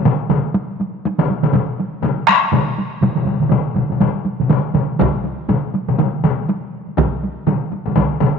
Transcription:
0.05 taiko low-mid loud
0.05 taiko mid medium
0.05 taiko high medium
0.20 taiko high soft
0.29 taiko low-mid loud
0.29 taiko mid medium
0.29 taiko high medium
0.45 taiko high soft
0.54 taiko high medium
0.70 taiko high soft
0.80 taiko high medium
0.95 taiko high soft
1.05 taiko high medium
1.19 taiko low-mid loud
1.19 taiko mid loud
1.19 taiko high soft
1.30 taiko high medium
1.43 taiko low-mid medium
1.43 taiko mid medium
1.53 taiko low-mid medium
1.53 taiko mid loud
1.53 taiko high medium
1.70 taiko high soft
1.80 taiko high medium
1.94 taiko high soft
2.02 taiko low-mid loud
2.02 taiko mid medium
2.02 taiko high medium
2.19 taiko high soft
2.27 taiko rim medium
2.28 taiko rim medium
2.28 taiko high medium
2.44 taiko high soft
2.52 taiko low-mid loud
2.52 taiko mid medium
2.52 taiko high medium
2.69 taiko high soft
2.78 taiko high medium
3.01 taiko low-mid medium
3.01 taiko mid medium
3.01 taiko high medium
3.15 taiko low-mid medium
3.15 taiko mid medium
3.15 taiko high soft
3.25 taiko low-mid medium
3.25 taiko mid medium
3.25 taiko high medium
3.40 taiko low-mid medium
3.40 taiko mid medium
3.40 taiko high soft
3.50 taiko low-mid loud
3.50 taiko mid medium
3.50 taiko high medium
3.67 taiko high soft
3.75 taiko low-mid medium
3.75 taiko mid medium
3.75 taiko high medium
3.90 taiko low-mid medium
3.90 taiko mid medium
3.90 taiko high soft
4.00 taiko low-mid loud
4.00 taiko mid medium
4.00 taiko high medium
4.15 taiko high soft
4.25 taiko high medium
4.40 taiko low-mid medium
4.40 taiko mid medium
4.40 taiko high soft
4.50 taiko low-mid loud
4.50 taiko mid medium
4.50 taiko high medium
4.64 taiko high soft
4.74 taiko low-mid medium
4.74 taiko mid medium
4.74 taiko high medium
4.90 taiko high soft
4.99 taiko medium
4.99 taiko low-mid loud
4.99 taiko mid loud
4.99 taiko high medium
5.14 taiko high soft
5.24 taiko high medium
5.49 taiko low-mid medium
5.49 taiko mid medium
5.49 taiko high medium
5.64 taiko high soft
5.74 taiko high medium
5.88 taiko low-mid medium
5.88 taiko mid medium
5.88 taiko high soft
5.99 taiko low-mid medium
5.99 taiko mid medium
5.99 taiko high medium
6.14 taiko high soft
6.24 taiko low-mid loud
6.24 taiko mid medium
6.24 taiko high medium
6.39 taiko high soft
6.49 taiko high medium
6.64 taiko high soft
6.89 taiko high soft
6.97 taiko medium
6.97 taiko low-mid loud
6.97 taiko mid medium
6.97 taiko high medium
7.13 taiko high soft
7.23 taiko high medium
7.47 taiko low-mid medium
7.47 taiko mid loud
7.47 taiko high medium
7.64 taiko high soft
7.73 taiko high medium
7.86 taiko low-mid medium
7.86 taiko mid medium
7.86 taiko high soft
7.96 taiko medium
7.96 taiko low-mid loud
7.96 taiko mid medium
7.96 taiko high medium
8.13 taiko high soft
8.20 taiko low-mid loud
8.20 taiko mid medium
8.20 taiko high medium

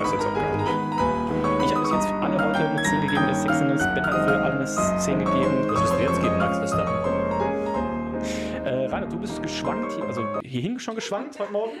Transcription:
0.04 0.35 G#1 medium
0.04 0.35 G#2 medium
0.04 0.20 B4 medium
0.04 0.20 B5 loud
0.19 0.35 A#4 medium
0.19 0.35 A#5 medium
0.35 0.64 D#3 medium
0.35 0.65 G#3 medium
0.35 0.65 B3 medium
0.35 0.58 G#4 medium
0.35 0.59 G#5 medium
0.59 0.67 A#5 medium
0.66 0.96 D#3 medium
0.66 0.96 G#3 medium
0.66 0.96 B3 medium
0.66 0.90 B4 medium
0.66 0.91 B5 loud
0.92 0.99 A#5 medium
0.98 1.29 D#1 medium
0.98 1.29 D#2 medium
0.98 1.42 B4 medium
0.98 1.42 G#5 medium
0.98 1.44 B5 loud
1.29 1.58 D#3 medium
1.29 1.58 G#3 medium
1.29 1.58 B3 medium
1.44 1.60 C#5 medium
1.44 1.60 C#6 loud
1.60 1.89 D#3 medium
1.60 1.89 G#3 medium
1.60 1.89 B3 medium
1.60 1.76 B4 medium
1.60 1.76 B5 loud
1.76 1.84 D#6 loud
1.84 1.92 C#6 medium
1.91 2.22 G1 medium
1.91 2.22 G2 medium
1.91 2.36 D#5 medium
1.91 2.36 A#5 medium
1.91 2.38 D#6 loud
2.22 2.51 D#3 medium
2.22 2.52 A#3 medium
2.22 2.52 C#4 medium
2.39 2.54 F5 medium
2.39 2.55 F6 loud
2.54 2.82 D#3 medium
2.54 2.83 A#3 medium
2.54 2.83 C#4 medium
2.54 2.76 G5 medium
2.54 2.77 G6 loud
2.78 2.85 G#6 loud
2.85 3.16 G1 medium
2.85 3.16 G2 medium
2.85 3.07 A#5 medium
2.85 3.08 A#6 loud
3.08 3.16 G#6 loud
3.15 3.46 D#3 medium
3.15 3.46 A#3 medium
3.15 3.47 C#4 medium
3.15 3.47 G5 medium
3.15 3.47 D#6 medium
3.15 3.49 G6 loud
3.48 3.78 D#3 medium
3.48 3.78 A#3 medium
3.48 3.78 C#4 medium
3.48 3.79 F5 medium
3.48 3.80 F6 loud
3.79 4.11 F#1 medium
3.79 4.11 F#2 medium
3.79 4.03 F#5 medium
3.79 4.04 F#6 loud
4.04 4.12 F6 loud
4.12 4.43 D#3 medium
4.12 4.43 G#3 medium
4.12 4.43 C4 medium
4.12 4.28 D#5 medium
4.12 4.28 D#6 loud
4.28 4.75 F5 medium
4.28 4.78 F6 loud
4.46 4.75 D#3 medium
4.46 4.75 G#3 medium
4.46 4.76 C4 medium
4.77 5.09 F#1 medium
4.77 5.09 F#2 medium
4.77 5.23 D#5 medium
4.77 5.23 C6 medium
4.77 5.26 D#6 loud
5.10 5.40 D#3 medium
5.10 5.41 G#3 medium
5.10 5.41 C4 medium
5.26 5.43 C#5 medium
5.26 5.44 C#6 loud
5.43 5.73 D#3 medium
5.43 5.74 G#3 medium
5.43 5.74 C4 medium
5.43 5.67 C5 medium
5.43 5.68 C6 loud
5.69 5.77 D#6 loud
5.76 6.07 F1 medium
5.76 6.07 F2 medium
5.76 5.91 C#5 medium
5.76 5.92 C#6 loud
5.91 6.07 C5 medium
5.91 6.07 C6 loud
6.08 6.38 F3 medium
6.08 6.38 G#3 medium
6.08 6.38 C#4 medium
6.08 6.24 C#5 medium
6.08 6.24 C#6 loud
6.24 6.40 D#5 medium
6.24 6.40 D#6 medium
6.40 6.70 F3 medium
6.40 6.70 G#3 medium
6.40 6.70 C#4 medium
6.40 6.71 F5 medium
6.40 6.71 C#6 medium
6.40 6.73 F6 medium
6.72 7.05 F1 medium
6.72 7.05 F2 medium
6.72 6.88 D#5 medium
6.72 6.88 D#6 loud
6.87 7.04 C#5 medium
6.87 7.05 C#6 medium
7.04 7.37 G#3 soft
7.04 7.37 A#3 soft
7.04 7.38 C#4 soft
7.04 7.30 C5 medium
7.04 7.31 C6 medium
7.31 7.41 A#5 medium
7.40 7.73 G#3 soft
7.40 7.73 A#3 soft
7.40 7.74 C#4 medium
7.40 7.66 G#4 medium
7.40 7.67 G#5 medium
7.66 7.76 A#5 medium
7.74 8.13 D#1 soft
7.74 8.13 D#2 medium
7.74 9.62 C5 medium
7.74 9.62 G#5 medium
7.74 9.63 C6 medium
8.13 8.49 G#3 soft
8.13 8.49 C4 soft
8.13 8.50 D#4 soft
8.53 8.88 G#3 soft
8.53 8.88 C4 soft
8.53 8.88 D#4 soft
8.91 9.28 D#1 soft
8.91 9.28 D#2 medium
9.29 9.63 G3 soft
9.29 9.63 A#3 soft
9.29 9.63 D#4 soft
9.65 9.98 G3 soft
9.65 9.98 A#3 soft
9.65 9.98 D#4 soft
9.65 9.83 C5 medium
9.65 9.84 C6 medium
9.83 10.00 C#5 soft
9.83 10.01 C#6 medium
10.01 10.34 G#2 soft
10.01 10.17 C5 medium
10.01 10.18 C6 medium
10.17 10.34 C#5 medium
10.17 10.35 C#6 medium
10.34 10.40 G#3 soft
10.34 10.40 C4 soft
10.34 10.40 D#4 soft
10.34 10.40 D#5 medium
10.34 10.40 D#6 medium

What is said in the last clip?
weiß jetzt auch gar nicht. Ich habe bis jetzt alle heute eine 10 gegeben mit der Sexiness. Ben hat für alle eine 10 gegeben. Was wirst du jetzt geben, Max Verstappen? Äh, Rainer, du bist geschwankt, hier- also hierhin schon geschwankt heute Morgen.